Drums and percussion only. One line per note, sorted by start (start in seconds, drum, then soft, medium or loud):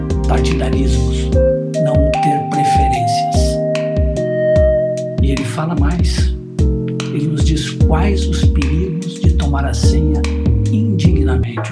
0.10 kick loud
0.10 closed hi-hat medium
0.24 closed hi-hat medium
0.38 closed hi-hat soft
0.51 finger snap loud
0.51 closed hi-hat medium
0.73 kick loud
0.93 open hi-hat medium
1.32 kick loud
1.32 closed hi-hat medium
1.74 closed hi-hat medium
1.94 kick medium
2.13 finger snap loud
2.13 closed hi-hat medium
2.54 closed hi-hat medium
2.67 closed hi-hat medium
2.75 kick medium
2.81 closed hi-hat soft
2.93 closed hi-hat medium
3.35 kick medium
3.35 closed hi-hat medium
3.75 finger snap loud
3.75 closed hi-hat medium
3.97 kick medium
4.17 closed hi-hat medium
4.56 kick loud
4.56 closed hi-hat medium
4.98 closed hi-hat medium
5.18 kick medium
5.37 finger snap loud
5.37 closed hi-hat medium
5.77 kick medium
5.77 closed hi-hat medium
5.91 closed hi-hat medium
5.99 kick medium
6.05 closed hi-hat soft
6.17 kick medium
6.17 closed hi-hat medium
6.59 kick medium
6.59 closed hi-hat medium
7.00 finger snap loud
7.00 closed hi-hat medium
7.40 kick medium
7.40 closed hi-hat medium
7.80 kick loud
7.80 closed hi-hat medium
8.22 closed hi-hat medium
8.43 kick medium
8.62 finger snap loud
8.62 closed hi-hat medium
9.02 closed hi-hat medium
9.16 closed hi-hat medium
9.24 kick medium
9.29 closed hi-hat soft
9.42 closed hi-hat medium
9.83 kick medium
9.83 closed hi-hat medium
10.24 finger snap loud
10.24 closed hi-hat medium
10.46 kick medium
10.66 closed hi-hat medium
11.05 kick loud
11.05 closed hi-hat medium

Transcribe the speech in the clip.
partidarismos, não ter preferências. E ele fala mais ele nos diz quais os perigos de tomar a ceia indignamente.